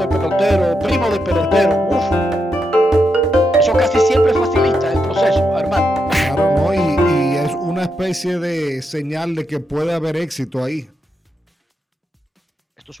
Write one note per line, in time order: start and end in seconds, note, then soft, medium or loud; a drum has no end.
0.00 2.05 C3 medium
0.00 0.90 C4 medium
0.00 1.02 F4 medium
0.00 0.27 G4 medium
0.00 0.11 A4 medium
0.11 1.43 A4 medium
0.11 djembe tone medium
0.11 djembe bass medium
0.20 djembe slap medium
0.31 1.50 G3 medium
0.50 djembe slap medium
0.50 djembe tone medium
0.50 djembe bass medium
0.81 djembe slap medium
0.81 djembe tone soft
0.90 1.92 C4 medium
0.90 djembe bass medium
1.11 djembe slap medium
1.21 djembe tone medium
1.31 2.18 E4 medium
1.31 djembe bass medium
1.41 djembe slap medium
1.51 2.17 G3 medium
1.51 djembe tone medium
1.71 djembe slap medium
1.91 2.73 C4 medium
1.91 djembe tone medium
2.01 djembe slap medium
2.11 4.46 F3 medium
2.11 djembe bass medium
2.21 djembe tone medium
2.32 djembe slap medium
2.52 3.64 D5 medium
2.52 djembe tone medium
2.62 djembe slap medium
2.73 3.94 C4 medium
2.73 2.92 A4 medium
2.92 3.14 A4 medium
2.92 djembe slap medium
2.92 djembe tone medium
2.92 djembe bass medium
3.15 3.35 A#4 medium
3.23 djembe slap medium
3.23 djembe tone medium
3.34 4.35 F4 medium
3.34 3.54 C5 loud
3.34 djembe bass medium
3.45 djembe slap soft
3.54 3.75 D5 loud
3.54 djembe slap medium
3.64 djembe tone medium
3.74 4.96 A4 medium
3.74 3.95 C5 medium
3.74 djembe bass medium
3.84 djembe slap medium
3.94 5.75 C4 medium
3.94 4.16 A4 medium
3.94 djembe tone medium
4.15 4.36 A4 medium
4.15 djembe bass medium
4.35 5.86 F4 medium
4.35 4.45 F4 medium
4.35 djembe tone medium
4.44 djembe slap medium
4.55 6.90 C3 medium
4.55 5.72 G4 medium
4.55 djembe bass medium
4.65 djembe tone medium
4.74 djembe slap medium
4.85 djembe slap soft
4.94 6.28 A4 medium
4.94 djembe tone medium
4.94 djembe bass medium
5.05 djembe slap medium
5.15 6.36 G3 medium
5.15 djembe slap soft
5.36 djembe slap medium
5.36 djembe tone medium
5.36 djembe bass medium
5.66 djembe slap soft
5.66 djembe tone soft
5.76 6.77 C4 medium
5.76 djembe bass medium
5.96 djembe slap medium
6.06 djembe tone medium
6.17 djembe bass medium
6.27 djembe slap soft
6.37 7.02 G3 medium
6.37 djembe tone medium
6.57 djembe slap medium
6.57 djembe bass medium
6.76 8.57 C4 medium
6.76 djembe tone medium
6.88 djembe slap soft
6.97 10.87 F3 medium
6.97 10.83 F4 medium
6.97 10.90 F4 medium
6.97 djembe bass medium
7.05 10.93 F5 medium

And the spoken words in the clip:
de pelotero, primo de pelotero. Uf. Eso casi siempre facilita el proceso, Armando. Claro, ¿no? Y, y es una especie de señal de que puede haber éxito ahí. Estos